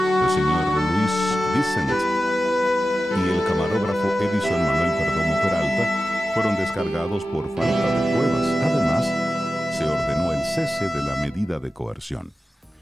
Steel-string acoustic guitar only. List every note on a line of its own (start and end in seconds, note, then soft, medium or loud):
0.00 1.99 D3 medium
0.00 1.92 A3 medium
1.30 1.88 F#4 medium
1.88 7.55 E2 medium
1.88 4.45 G4 medium
3.11 4.43 G3 medium
4.43 7.68 G3 soft
4.43 7.71 B3 soft
4.43 6.78 G4 soft
6.79 7.75 G4 soft
7.57 11.24 E2 medium
7.61 11.29 B2 medium
7.61 11.32 E3 medium
7.68 11.35 G3 medium
7.68 11.39 B3 medium
7.75 11.43 G4 medium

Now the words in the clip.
el señor Luis Dicent, y el camarógrafo Edison Manuel Perdomo Peralta fueron descargados por falta de pruebas. Además, se ordenó el cese de la medida de coerción.